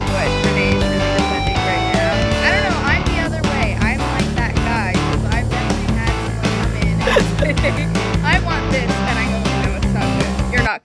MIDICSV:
0, 0, Header, 1, 5, 480
1, 0, Start_track
1, 0, Tempo, 375235
1, 90, Time_signature, 4, 2, 24, 8
1, 13659, End_track
2, 0, Start_track
2, 0, Title_t, "Lead electric guitar"
2, 0, Program_c, 0, 29
2, 339, Note_on_c, 0, 71, 94
2, 1043, Note_on_c, 0, 74, 93
2, 1073, Note_off_c, 0, 71, 0
2, 1512, Note_on_c, 0, 79, 104
2, 1538, Note_off_c, 0, 74, 0
2, 1964, Note_off_c, 0, 79, 0
2, 1989, Note_on_c, 0, 78, 115
2, 2474, Note_on_c, 0, 76, 92
2, 2491, Note_off_c, 0, 78, 0
2, 2715, Note_off_c, 0, 76, 0
2, 2721, Note_on_c, 0, 74, 90
2, 3391, Note_off_c, 0, 74, 0
2, 13659, End_track
3, 0, Start_track
3, 0, Title_t, "Overdriven electric guitar"
3, 0, Program_c, 1, 29
3, 0, Note_on_c, 1, 43, 86
3, 0, Note_on_c, 1, 50, 91
3, 0, Note_on_c, 1, 55, 98
3, 537, Note_off_c, 1, 43, 0
3, 552, Note_on_c, 1, 43, 84
3, 556, Note_off_c, 1, 50, 0
3, 564, Note_off_c, 1, 55, 0
3, 570, Note_on_c, 1, 50, 78
3, 584, Note_on_c, 1, 55, 94
3, 1261, Note_off_c, 1, 55, 0
3, 1264, Note_off_c, 1, 43, 0
3, 1273, Note_off_c, 1, 50, 0
3, 1276, Note_on_c, 1, 55, 81
3, 1292, Note_on_c, 1, 50, 79
3, 1311, Note_on_c, 1, 43, 70
3, 1746, Note_off_c, 1, 55, 0
3, 1753, Note_off_c, 1, 50, 0
3, 1763, Note_off_c, 1, 43, 0
3, 1992, Note_on_c, 1, 45, 92
3, 2012, Note_on_c, 1, 52, 88
3, 2029, Note_on_c, 1, 57, 95
3, 2699, Note_off_c, 1, 57, 0
3, 2703, Note_off_c, 1, 45, 0
3, 2713, Note_off_c, 1, 52, 0
3, 2715, Note_on_c, 1, 57, 91
3, 2736, Note_on_c, 1, 52, 78
3, 2750, Note_on_c, 1, 45, 71
3, 2945, Note_off_c, 1, 57, 0
3, 2947, Note_off_c, 1, 45, 0
3, 2952, Note_on_c, 1, 38, 88
3, 2955, Note_off_c, 1, 52, 0
3, 2970, Note_on_c, 1, 45, 103
3, 2987, Note_on_c, 1, 50, 106
3, 3660, Note_off_c, 1, 50, 0
3, 3663, Note_off_c, 1, 38, 0
3, 3672, Note_off_c, 1, 45, 0
3, 3675, Note_on_c, 1, 50, 80
3, 3698, Note_on_c, 1, 45, 75
3, 3710, Note_on_c, 1, 38, 72
3, 3905, Note_off_c, 1, 38, 0
3, 3905, Note_off_c, 1, 50, 0
3, 3910, Note_off_c, 1, 45, 0
3, 3920, Note_on_c, 1, 38, 81
3, 3926, Note_on_c, 1, 45, 89
3, 3932, Note_on_c, 1, 50, 89
3, 4148, Note_off_c, 1, 38, 0
3, 4150, Note_off_c, 1, 45, 0
3, 4153, Note_off_c, 1, 50, 0
3, 4165, Note_on_c, 1, 38, 62
3, 4167, Note_on_c, 1, 45, 73
3, 4381, Note_off_c, 1, 38, 0
3, 4382, Note_off_c, 1, 45, 0
3, 4398, Note_on_c, 1, 38, 82
3, 4408, Note_on_c, 1, 45, 89
3, 4411, Note_on_c, 1, 50, 95
3, 4623, Note_off_c, 1, 38, 0
3, 4632, Note_off_c, 1, 45, 0
3, 4634, Note_off_c, 1, 50, 0
3, 4638, Note_on_c, 1, 38, 68
3, 4645, Note_on_c, 1, 45, 71
3, 4858, Note_off_c, 1, 38, 0
3, 4861, Note_off_c, 1, 45, 0
3, 4877, Note_on_c, 1, 38, 68
3, 4882, Note_on_c, 1, 45, 85
3, 5097, Note_off_c, 1, 38, 0
3, 5100, Note_off_c, 1, 45, 0
3, 5111, Note_on_c, 1, 38, 88
3, 5120, Note_on_c, 1, 45, 94
3, 5128, Note_on_c, 1, 50, 91
3, 5338, Note_off_c, 1, 38, 0
3, 5349, Note_off_c, 1, 45, 0
3, 5353, Note_off_c, 1, 50, 0
3, 5354, Note_on_c, 1, 38, 78
3, 5362, Note_on_c, 1, 45, 85
3, 5576, Note_off_c, 1, 38, 0
3, 5581, Note_off_c, 1, 45, 0
3, 5601, Note_on_c, 1, 38, 65
3, 5605, Note_on_c, 1, 45, 73
3, 5821, Note_off_c, 1, 38, 0
3, 5822, Note_off_c, 1, 45, 0
3, 5841, Note_on_c, 1, 38, 89
3, 5845, Note_on_c, 1, 45, 82
3, 5850, Note_on_c, 1, 50, 84
3, 6070, Note_off_c, 1, 38, 0
3, 6070, Note_off_c, 1, 45, 0
3, 6075, Note_off_c, 1, 50, 0
3, 6083, Note_on_c, 1, 38, 68
3, 6085, Note_on_c, 1, 45, 71
3, 6302, Note_off_c, 1, 38, 0
3, 6303, Note_off_c, 1, 45, 0
3, 6332, Note_on_c, 1, 38, 92
3, 6335, Note_on_c, 1, 45, 87
3, 6342, Note_on_c, 1, 50, 93
3, 6550, Note_off_c, 1, 38, 0
3, 6553, Note_off_c, 1, 45, 0
3, 6561, Note_off_c, 1, 50, 0
3, 6566, Note_on_c, 1, 38, 71
3, 6568, Note_on_c, 1, 45, 69
3, 6784, Note_off_c, 1, 38, 0
3, 6785, Note_off_c, 1, 45, 0
3, 6813, Note_on_c, 1, 38, 71
3, 6820, Note_on_c, 1, 45, 91
3, 7028, Note_off_c, 1, 38, 0
3, 7031, Note_off_c, 1, 45, 0
3, 7051, Note_on_c, 1, 38, 79
3, 7062, Note_on_c, 1, 45, 94
3, 7066, Note_on_c, 1, 50, 105
3, 7275, Note_off_c, 1, 45, 0
3, 7277, Note_off_c, 1, 38, 0
3, 7284, Note_off_c, 1, 50, 0
3, 7290, Note_on_c, 1, 38, 75
3, 7290, Note_on_c, 1, 45, 78
3, 7507, Note_off_c, 1, 38, 0
3, 7507, Note_off_c, 1, 45, 0
3, 7526, Note_on_c, 1, 38, 66
3, 7537, Note_on_c, 1, 45, 76
3, 7745, Note_off_c, 1, 38, 0
3, 7750, Note_off_c, 1, 45, 0
3, 7763, Note_on_c, 1, 45, 81
3, 7772, Note_on_c, 1, 52, 88
3, 7780, Note_on_c, 1, 57, 95
3, 7989, Note_off_c, 1, 45, 0
3, 7991, Note_off_c, 1, 52, 0
3, 8002, Note_off_c, 1, 57, 0
3, 8004, Note_on_c, 1, 45, 62
3, 8006, Note_on_c, 1, 52, 73
3, 8214, Note_off_c, 1, 45, 0
3, 8222, Note_off_c, 1, 52, 0
3, 8230, Note_on_c, 1, 45, 89
3, 8238, Note_on_c, 1, 52, 94
3, 8245, Note_on_c, 1, 57, 90
3, 8463, Note_off_c, 1, 45, 0
3, 8471, Note_off_c, 1, 52, 0
3, 8475, Note_off_c, 1, 57, 0
3, 8479, Note_on_c, 1, 45, 66
3, 8484, Note_on_c, 1, 52, 78
3, 8702, Note_off_c, 1, 45, 0
3, 8705, Note_off_c, 1, 52, 0
3, 8719, Note_on_c, 1, 45, 74
3, 8724, Note_on_c, 1, 52, 82
3, 8942, Note_off_c, 1, 45, 0
3, 8945, Note_off_c, 1, 52, 0
3, 8961, Note_on_c, 1, 45, 84
3, 8969, Note_on_c, 1, 52, 84
3, 8972, Note_on_c, 1, 57, 97
3, 9185, Note_off_c, 1, 45, 0
3, 9188, Note_off_c, 1, 52, 0
3, 9199, Note_off_c, 1, 57, 0
3, 9200, Note_on_c, 1, 45, 72
3, 9203, Note_on_c, 1, 52, 87
3, 9423, Note_off_c, 1, 45, 0
3, 9425, Note_off_c, 1, 52, 0
3, 9453, Note_on_c, 1, 45, 64
3, 9453, Note_on_c, 1, 52, 71
3, 9665, Note_off_c, 1, 45, 0
3, 9670, Note_off_c, 1, 52, 0
3, 9681, Note_on_c, 1, 45, 86
3, 9687, Note_on_c, 1, 52, 92
3, 9692, Note_on_c, 1, 57, 87
3, 9913, Note_off_c, 1, 45, 0
3, 9916, Note_off_c, 1, 52, 0
3, 9919, Note_off_c, 1, 57, 0
3, 9928, Note_on_c, 1, 45, 62
3, 9936, Note_on_c, 1, 52, 71
3, 10147, Note_off_c, 1, 45, 0
3, 10151, Note_off_c, 1, 52, 0
3, 10172, Note_on_c, 1, 45, 87
3, 10181, Note_on_c, 1, 52, 90
3, 10185, Note_on_c, 1, 57, 92
3, 10392, Note_off_c, 1, 45, 0
3, 10396, Note_off_c, 1, 52, 0
3, 10406, Note_off_c, 1, 57, 0
3, 10407, Note_on_c, 1, 45, 69
3, 10411, Note_on_c, 1, 52, 74
3, 10627, Note_off_c, 1, 45, 0
3, 10629, Note_off_c, 1, 52, 0
3, 10643, Note_on_c, 1, 45, 74
3, 10655, Note_on_c, 1, 52, 75
3, 10865, Note_off_c, 1, 45, 0
3, 10871, Note_off_c, 1, 52, 0
3, 10883, Note_on_c, 1, 45, 85
3, 10892, Note_on_c, 1, 52, 84
3, 10895, Note_on_c, 1, 57, 98
3, 11114, Note_off_c, 1, 45, 0
3, 11119, Note_off_c, 1, 52, 0
3, 11121, Note_off_c, 1, 57, 0
3, 11128, Note_on_c, 1, 45, 75
3, 11136, Note_on_c, 1, 52, 87
3, 11347, Note_off_c, 1, 45, 0
3, 11352, Note_off_c, 1, 52, 0
3, 11363, Note_on_c, 1, 48, 76
3, 11372, Note_on_c, 1, 55, 87
3, 11375, Note_on_c, 1, 60, 100
3, 11583, Note_off_c, 1, 48, 0
3, 11595, Note_off_c, 1, 55, 0
3, 11598, Note_on_c, 1, 48, 85
3, 11600, Note_off_c, 1, 60, 0
3, 11610, Note_on_c, 1, 55, 97
3, 11614, Note_on_c, 1, 60, 82
3, 11829, Note_off_c, 1, 48, 0
3, 11838, Note_off_c, 1, 55, 0
3, 11840, Note_off_c, 1, 60, 0
3, 11844, Note_on_c, 1, 48, 66
3, 11853, Note_on_c, 1, 55, 71
3, 12066, Note_off_c, 1, 48, 0
3, 12070, Note_off_c, 1, 55, 0
3, 12088, Note_on_c, 1, 48, 77
3, 12088, Note_on_c, 1, 55, 86
3, 12099, Note_on_c, 1, 60, 97
3, 12309, Note_off_c, 1, 48, 0
3, 12317, Note_off_c, 1, 55, 0
3, 12322, Note_off_c, 1, 60, 0
3, 12324, Note_on_c, 1, 48, 70
3, 12332, Note_on_c, 1, 55, 77
3, 12545, Note_off_c, 1, 48, 0
3, 12550, Note_off_c, 1, 55, 0
3, 12570, Note_on_c, 1, 48, 72
3, 12574, Note_on_c, 1, 55, 82
3, 12788, Note_off_c, 1, 48, 0
3, 12790, Note_off_c, 1, 55, 0
3, 12805, Note_on_c, 1, 48, 91
3, 12816, Note_on_c, 1, 55, 91
3, 12820, Note_on_c, 1, 60, 90
3, 13036, Note_off_c, 1, 48, 0
3, 13041, Note_off_c, 1, 55, 0
3, 13043, Note_off_c, 1, 60, 0
3, 13063, Note_on_c, 1, 48, 73
3, 13069, Note_on_c, 1, 55, 85
3, 13275, Note_off_c, 1, 48, 0
3, 13278, Note_off_c, 1, 55, 0
3, 13291, Note_on_c, 1, 48, 73
3, 13299, Note_on_c, 1, 55, 72
3, 13509, Note_off_c, 1, 48, 0
3, 13513, Note_off_c, 1, 55, 0
3, 13528, Note_on_c, 1, 48, 77
3, 13534, Note_on_c, 1, 55, 87
3, 13540, Note_on_c, 1, 60, 87
3, 13659, Note_off_c, 1, 48, 0
3, 13659, Note_off_c, 1, 55, 0
3, 13659, Note_off_c, 1, 60, 0
3, 13659, End_track
4, 0, Start_track
4, 0, Title_t, "Picked electric bass"
4, 0, Program_c, 2, 34
4, 89, Note_on_c, 2, 31, 100
4, 254, Note_off_c, 2, 31, 0
4, 333, Note_on_c, 2, 31, 94
4, 496, Note_off_c, 2, 31, 0
4, 572, Note_on_c, 2, 38, 104
4, 735, Note_off_c, 2, 38, 0
4, 811, Note_on_c, 2, 31, 95
4, 974, Note_off_c, 2, 31, 0
4, 1042, Note_on_c, 2, 31, 89
4, 1209, Note_off_c, 2, 31, 0
4, 1284, Note_on_c, 2, 31, 91
4, 1450, Note_off_c, 2, 31, 0
4, 1536, Note_on_c, 2, 38, 89
4, 1697, Note_off_c, 2, 38, 0
4, 1776, Note_on_c, 2, 31, 81
4, 1937, Note_off_c, 2, 31, 0
4, 2001, Note_on_c, 2, 33, 104
4, 2167, Note_off_c, 2, 33, 0
4, 2240, Note_on_c, 2, 33, 94
4, 2406, Note_off_c, 2, 33, 0
4, 2484, Note_on_c, 2, 33, 97
4, 2649, Note_off_c, 2, 33, 0
4, 2728, Note_on_c, 2, 33, 87
4, 2891, Note_off_c, 2, 33, 0
4, 2966, Note_on_c, 2, 26, 91
4, 3130, Note_off_c, 2, 26, 0
4, 3200, Note_on_c, 2, 26, 85
4, 3367, Note_off_c, 2, 26, 0
4, 3432, Note_on_c, 2, 26, 95
4, 3601, Note_off_c, 2, 26, 0
4, 3687, Note_on_c, 2, 26, 86
4, 3851, Note_off_c, 2, 26, 0
4, 3926, Note_on_c, 2, 26, 97
4, 4136, Note_off_c, 2, 26, 0
4, 4175, Note_on_c, 2, 26, 87
4, 4380, Note_off_c, 2, 26, 0
4, 4411, Note_on_c, 2, 26, 93
4, 4619, Note_off_c, 2, 26, 0
4, 4645, Note_on_c, 2, 26, 88
4, 4856, Note_off_c, 2, 26, 0
4, 4883, Note_on_c, 2, 26, 86
4, 5095, Note_off_c, 2, 26, 0
4, 5123, Note_on_c, 2, 35, 75
4, 5335, Note_off_c, 2, 35, 0
4, 5357, Note_on_c, 2, 26, 86
4, 5572, Note_off_c, 2, 26, 0
4, 5609, Note_on_c, 2, 26, 73
4, 5819, Note_off_c, 2, 26, 0
4, 5850, Note_on_c, 2, 26, 96
4, 6060, Note_off_c, 2, 26, 0
4, 6083, Note_on_c, 2, 26, 82
4, 6296, Note_off_c, 2, 26, 0
4, 6319, Note_on_c, 2, 26, 92
4, 6534, Note_off_c, 2, 26, 0
4, 6569, Note_on_c, 2, 26, 84
4, 6780, Note_off_c, 2, 26, 0
4, 6809, Note_on_c, 2, 26, 87
4, 7020, Note_off_c, 2, 26, 0
4, 7049, Note_on_c, 2, 35, 79
4, 7260, Note_off_c, 2, 35, 0
4, 7295, Note_on_c, 2, 26, 91
4, 7504, Note_off_c, 2, 26, 0
4, 7529, Note_on_c, 2, 35, 77
4, 7741, Note_off_c, 2, 35, 0
4, 7769, Note_on_c, 2, 33, 97
4, 7981, Note_off_c, 2, 33, 0
4, 8023, Note_on_c, 2, 33, 91
4, 8229, Note_off_c, 2, 33, 0
4, 8266, Note_on_c, 2, 33, 89
4, 8471, Note_off_c, 2, 33, 0
4, 8490, Note_on_c, 2, 33, 83
4, 8702, Note_off_c, 2, 33, 0
4, 8730, Note_on_c, 2, 33, 93
4, 8942, Note_off_c, 2, 33, 0
4, 8987, Note_on_c, 2, 31, 85
4, 9192, Note_off_c, 2, 31, 0
4, 9226, Note_on_c, 2, 33, 80
4, 9431, Note_off_c, 2, 33, 0
4, 9449, Note_on_c, 2, 33, 82
4, 9662, Note_off_c, 2, 33, 0
4, 9692, Note_on_c, 2, 33, 86
4, 9903, Note_off_c, 2, 33, 0
4, 9928, Note_on_c, 2, 33, 87
4, 10141, Note_off_c, 2, 33, 0
4, 10188, Note_on_c, 2, 33, 83
4, 10392, Note_off_c, 2, 33, 0
4, 10414, Note_on_c, 2, 33, 82
4, 10624, Note_off_c, 2, 33, 0
4, 10660, Note_on_c, 2, 33, 87
4, 10868, Note_off_c, 2, 33, 0
4, 10900, Note_on_c, 2, 31, 80
4, 11108, Note_off_c, 2, 31, 0
4, 11134, Note_on_c, 2, 33, 86
4, 11345, Note_off_c, 2, 33, 0
4, 11381, Note_on_c, 2, 36, 82
4, 11588, Note_off_c, 2, 36, 0
4, 11631, Note_on_c, 2, 36, 88
4, 11834, Note_off_c, 2, 36, 0
4, 11866, Note_on_c, 2, 36, 92
4, 12072, Note_off_c, 2, 36, 0
4, 12105, Note_on_c, 2, 36, 90
4, 12311, Note_off_c, 2, 36, 0
4, 12336, Note_on_c, 2, 36, 82
4, 12545, Note_off_c, 2, 36, 0
4, 12578, Note_on_c, 2, 36, 88
4, 12787, Note_off_c, 2, 36, 0
4, 12818, Note_on_c, 2, 33, 78
4, 13027, Note_off_c, 2, 33, 0
4, 13067, Note_on_c, 2, 36, 89
4, 13272, Note_off_c, 2, 36, 0
4, 13297, Note_on_c, 2, 36, 78
4, 13506, Note_off_c, 2, 36, 0
4, 13532, Note_on_c, 2, 36, 90
4, 13659, Note_off_c, 2, 36, 0
4, 13659, End_track
5, 0, Start_track
5, 0, Title_t, "Drums"
5, 89, Note_on_c, 9, 49, 108
5, 217, Note_off_c, 9, 49, 0
5, 559, Note_on_c, 9, 46, 64
5, 562, Note_on_c, 9, 38, 109
5, 687, Note_off_c, 9, 46, 0
5, 690, Note_off_c, 9, 38, 0
5, 920, Note_on_c, 9, 36, 93
5, 1035, Note_on_c, 9, 46, 62
5, 1040, Note_off_c, 9, 36, 0
5, 1040, Note_on_c, 9, 36, 96
5, 1163, Note_off_c, 9, 46, 0
5, 1168, Note_off_c, 9, 36, 0
5, 1514, Note_on_c, 9, 46, 61
5, 1517, Note_on_c, 9, 38, 116
5, 1642, Note_off_c, 9, 46, 0
5, 1645, Note_off_c, 9, 38, 0
5, 1879, Note_on_c, 9, 36, 88
5, 1999, Note_on_c, 9, 46, 61
5, 2000, Note_off_c, 9, 36, 0
5, 2000, Note_on_c, 9, 36, 96
5, 2127, Note_off_c, 9, 46, 0
5, 2128, Note_off_c, 9, 36, 0
5, 2479, Note_on_c, 9, 46, 57
5, 2482, Note_on_c, 9, 38, 102
5, 2607, Note_off_c, 9, 46, 0
5, 2609, Note_off_c, 9, 38, 0
5, 2841, Note_on_c, 9, 36, 85
5, 2962, Note_off_c, 9, 36, 0
5, 2962, Note_on_c, 9, 36, 94
5, 2962, Note_on_c, 9, 46, 60
5, 3090, Note_off_c, 9, 36, 0
5, 3090, Note_off_c, 9, 46, 0
5, 3446, Note_on_c, 9, 38, 65
5, 3574, Note_off_c, 9, 38, 0
5, 3676, Note_on_c, 9, 43, 101
5, 3804, Note_off_c, 9, 43, 0
5, 3917, Note_on_c, 9, 46, 78
5, 3920, Note_on_c, 9, 36, 114
5, 4045, Note_off_c, 9, 46, 0
5, 4048, Note_off_c, 9, 36, 0
5, 4162, Note_on_c, 9, 46, 53
5, 4290, Note_off_c, 9, 46, 0
5, 4399, Note_on_c, 9, 46, 66
5, 4401, Note_on_c, 9, 38, 101
5, 4527, Note_off_c, 9, 46, 0
5, 4529, Note_off_c, 9, 38, 0
5, 4639, Note_on_c, 9, 46, 61
5, 4640, Note_on_c, 9, 36, 89
5, 4767, Note_off_c, 9, 46, 0
5, 4768, Note_off_c, 9, 36, 0
5, 4881, Note_on_c, 9, 36, 100
5, 4883, Note_on_c, 9, 46, 74
5, 5009, Note_off_c, 9, 36, 0
5, 5011, Note_off_c, 9, 46, 0
5, 5128, Note_on_c, 9, 46, 58
5, 5256, Note_off_c, 9, 46, 0
5, 5364, Note_on_c, 9, 46, 69
5, 5367, Note_on_c, 9, 38, 109
5, 5492, Note_off_c, 9, 46, 0
5, 5495, Note_off_c, 9, 38, 0
5, 5603, Note_on_c, 9, 36, 86
5, 5608, Note_on_c, 9, 46, 51
5, 5731, Note_off_c, 9, 36, 0
5, 5736, Note_off_c, 9, 46, 0
5, 5844, Note_on_c, 9, 36, 110
5, 5847, Note_on_c, 9, 46, 74
5, 5972, Note_off_c, 9, 36, 0
5, 5974, Note_off_c, 9, 46, 0
5, 6091, Note_on_c, 9, 46, 52
5, 6219, Note_off_c, 9, 46, 0
5, 6323, Note_on_c, 9, 46, 64
5, 6325, Note_on_c, 9, 38, 94
5, 6451, Note_off_c, 9, 46, 0
5, 6453, Note_off_c, 9, 38, 0
5, 6565, Note_on_c, 9, 36, 86
5, 6567, Note_on_c, 9, 46, 56
5, 6693, Note_off_c, 9, 36, 0
5, 6695, Note_off_c, 9, 46, 0
5, 6806, Note_on_c, 9, 36, 107
5, 6808, Note_on_c, 9, 46, 65
5, 6934, Note_off_c, 9, 36, 0
5, 6936, Note_off_c, 9, 46, 0
5, 7048, Note_on_c, 9, 46, 54
5, 7176, Note_off_c, 9, 46, 0
5, 7291, Note_on_c, 9, 46, 73
5, 7293, Note_on_c, 9, 38, 110
5, 7419, Note_off_c, 9, 46, 0
5, 7421, Note_off_c, 9, 38, 0
5, 7528, Note_on_c, 9, 36, 82
5, 7534, Note_on_c, 9, 46, 60
5, 7656, Note_off_c, 9, 36, 0
5, 7662, Note_off_c, 9, 46, 0
5, 7768, Note_on_c, 9, 36, 108
5, 7770, Note_on_c, 9, 46, 71
5, 7896, Note_off_c, 9, 36, 0
5, 7898, Note_off_c, 9, 46, 0
5, 8009, Note_on_c, 9, 46, 58
5, 8137, Note_off_c, 9, 46, 0
5, 8249, Note_on_c, 9, 46, 78
5, 8251, Note_on_c, 9, 38, 97
5, 8377, Note_off_c, 9, 46, 0
5, 8379, Note_off_c, 9, 38, 0
5, 8484, Note_on_c, 9, 46, 64
5, 8487, Note_on_c, 9, 36, 83
5, 8611, Note_off_c, 9, 46, 0
5, 8615, Note_off_c, 9, 36, 0
5, 8724, Note_on_c, 9, 46, 75
5, 8727, Note_on_c, 9, 36, 106
5, 8852, Note_off_c, 9, 46, 0
5, 8855, Note_off_c, 9, 36, 0
5, 8966, Note_on_c, 9, 46, 54
5, 9093, Note_off_c, 9, 46, 0
5, 9208, Note_on_c, 9, 46, 75
5, 9210, Note_on_c, 9, 38, 100
5, 9336, Note_off_c, 9, 46, 0
5, 9338, Note_off_c, 9, 38, 0
5, 9445, Note_on_c, 9, 46, 55
5, 9450, Note_on_c, 9, 36, 83
5, 9573, Note_off_c, 9, 46, 0
5, 9577, Note_off_c, 9, 36, 0
5, 9691, Note_on_c, 9, 46, 77
5, 9692, Note_on_c, 9, 36, 112
5, 9818, Note_off_c, 9, 46, 0
5, 9820, Note_off_c, 9, 36, 0
5, 9935, Note_on_c, 9, 46, 55
5, 10063, Note_off_c, 9, 46, 0
5, 10170, Note_on_c, 9, 46, 69
5, 10172, Note_on_c, 9, 38, 104
5, 10298, Note_off_c, 9, 46, 0
5, 10300, Note_off_c, 9, 38, 0
5, 10415, Note_on_c, 9, 36, 92
5, 10415, Note_on_c, 9, 46, 56
5, 10543, Note_off_c, 9, 36, 0
5, 10543, Note_off_c, 9, 46, 0
5, 10656, Note_on_c, 9, 36, 112
5, 10657, Note_on_c, 9, 38, 57
5, 10784, Note_off_c, 9, 36, 0
5, 10785, Note_off_c, 9, 38, 0
5, 11139, Note_on_c, 9, 38, 88
5, 11267, Note_off_c, 9, 38, 0
5, 11376, Note_on_c, 9, 38, 90
5, 11504, Note_off_c, 9, 38, 0
5, 11614, Note_on_c, 9, 46, 76
5, 11614, Note_on_c, 9, 55, 79
5, 11742, Note_off_c, 9, 46, 0
5, 11742, Note_off_c, 9, 55, 0
5, 11857, Note_on_c, 9, 46, 56
5, 11985, Note_off_c, 9, 46, 0
5, 12091, Note_on_c, 9, 46, 75
5, 12093, Note_on_c, 9, 38, 98
5, 12219, Note_off_c, 9, 46, 0
5, 12221, Note_off_c, 9, 38, 0
5, 12332, Note_on_c, 9, 46, 62
5, 12333, Note_on_c, 9, 36, 90
5, 12460, Note_off_c, 9, 46, 0
5, 12461, Note_off_c, 9, 36, 0
5, 12569, Note_on_c, 9, 46, 75
5, 12571, Note_on_c, 9, 36, 104
5, 12697, Note_off_c, 9, 46, 0
5, 12699, Note_off_c, 9, 36, 0
5, 12817, Note_on_c, 9, 46, 59
5, 12945, Note_off_c, 9, 46, 0
5, 13052, Note_on_c, 9, 46, 76
5, 13055, Note_on_c, 9, 38, 98
5, 13180, Note_off_c, 9, 46, 0
5, 13183, Note_off_c, 9, 38, 0
5, 13291, Note_on_c, 9, 36, 83
5, 13295, Note_on_c, 9, 46, 59
5, 13419, Note_off_c, 9, 36, 0
5, 13423, Note_off_c, 9, 46, 0
5, 13531, Note_on_c, 9, 36, 105
5, 13531, Note_on_c, 9, 46, 77
5, 13659, Note_off_c, 9, 36, 0
5, 13659, Note_off_c, 9, 46, 0
5, 13659, End_track
0, 0, End_of_file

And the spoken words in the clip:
what Renee is really defending right now. I don't know. I'm the other way. I'm like that guy because I've definitely had someone come in and say, I want this. And I go, no, it's not good. You're not